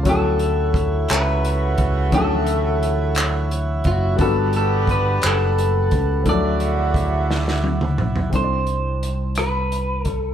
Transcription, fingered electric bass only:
\new Staff \with { instrumentName = "Fingered electric bass" } { \clef bass \time 6/8 \key d \major \tempo 4. = 58 d,4. cis,4 cis,8 | d,2~ d,8 fis,,8 | g,,4. fis,,4 cis,8 | d,2~ d,8 b,,8 |
c,2. | }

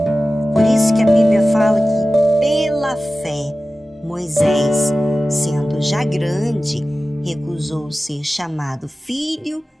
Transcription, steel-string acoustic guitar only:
\new Staff \with { instrumentName = "Steel-string acoustic guitar" } { \time 4/4 \key d \major \tempo 4 = 51 << { r8 <a e' a'>8 e'2. | <d a d' fis'>1 | } \\ { d,1 | d,1 | } >> }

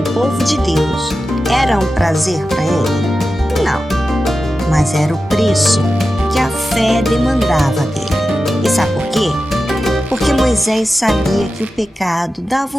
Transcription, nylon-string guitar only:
\new Staff \with { instrumentName = "Nylon-string guitar" } { \time 4/4 \key g \minor \tempo 4 = 171 <d f bes d' g'>8 <f bes d' g'>8 <f bes d' g'>4 r4 <f bes d' g'>8 <f bes d' g'>8 | <c ees g c' g'>8 <ees g c' g'>8 <ees g c' g'>4 r4 <ees g c' g'>8 <ees g c' g'>8 | <d f bes d' g'>8 <f bes d' g'>8 <f bes d' g'>4 r4 <f bes d' g'>8 <f bes d' g'>8 | <c ees g c' g'>8 <ees g c' g'>8 <ees g c' g'>4 r4 <ees g c' g'>8 <ees g c' g'>8 |
<d f bes d' g'>8 <f bes d' g'>8 <f bes d' g'>4 r4 <f bes d' g'>8 <f bes d' g'>8 | <c ees g c' g'>8 <ees g c' g'>8 <ees g c' g'>4 r4 <ees g c' g'>8 <ees g c' g'>8 | <d f bes d' g'>8 <f bes d' g'>8 <f bes d' g'>4 r4 <f bes d' g'>8 <f bes d' g'>8 | <ees g c'>8 r8 <ees g c'>8 <ees g c'>8 r4. <ees g c'>8 |
<g, d f bes d' g'>8 r2. r8 | }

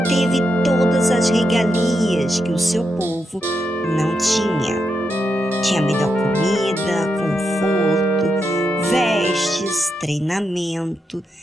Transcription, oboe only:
\new Staff \with { instrumentName = "Oboe" } { \time 4/4 \key f \mixolydian \tempo 4 = 72 f''2. r4 | d''8 c''4~ c''16 d''16 ees''8 ees''8 d''16 bes'16 c''16 a'16 | bes'8 g'4~ g'16 bes'16 a'8 bes'8 c''16 ees''16 d''8 | }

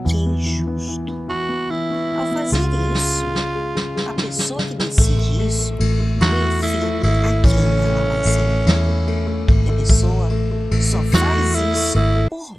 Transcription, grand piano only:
\new Staff \with { instrumentName = "Grand piano" } { \time 6/8 \key fis \minor \tempo 4. = 49 e16 b16 e16 b16 e16 b16 e16 b16 e16 b16 e16 b16 | cis16 gis16 cis16 gis16 cis16 gis16 cis16 gis16 cis16 gis16 cis16 gis16 | a16 a16 a16 a16 a16 a16 e'16 a16 a16 a16 a16 a16 | e16 a16 a16 a16 a16 a16 e'16 a16 a16 a16 a16 a16 |
a16 a16 a16 a16 a16 a16 e'16 a16 a16 a16 a16 a16 | }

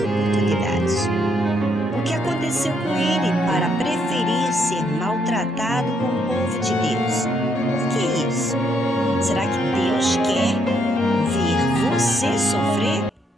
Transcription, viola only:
\new Staff \with { instrumentName = "Viola" } { \time 6/8 \key f \minor \tempo 4. = 64 aes'8. bes'16 aes'16 g'16 f'8. ees'16 des'16 c'16 | \key bes \minor des'16 ees'16 f'16 ees'16 des'16 f'16 ees'8. des'16 c'16 bes16 | c'16 des'16 ees'16 des'16 c'16 bes16 a8. bes16 c'16 des'16 | bes4. a4. |
bes4. des'4. | c'4. bes4.~ | bes4. c'8 des'8 ees'8 | }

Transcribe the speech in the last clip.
oportunidades? O que aconteceu com ele para preferir ser maltratado com o povo de Deus? Por que isso? Será que Deus quer ver você sofrer